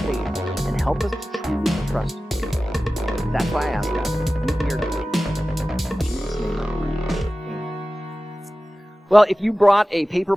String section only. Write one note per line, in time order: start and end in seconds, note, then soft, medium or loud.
0.00 5.97 G#3 medium
0.00 2.49 A#3 medium
0.00 2.49 F#4 medium
2.53 5.97 D#4 medium
2.53 5.97 B4 medium
6.01 9.45 D#3 medium
6.01 9.45 A#3 medium
6.01 9.45 F#4 medium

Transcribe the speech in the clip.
faith and help us to truly trust you. That's why I ask God that you be our teacher today. In Jesus' name I pray. Amen. Well, if you brought a paper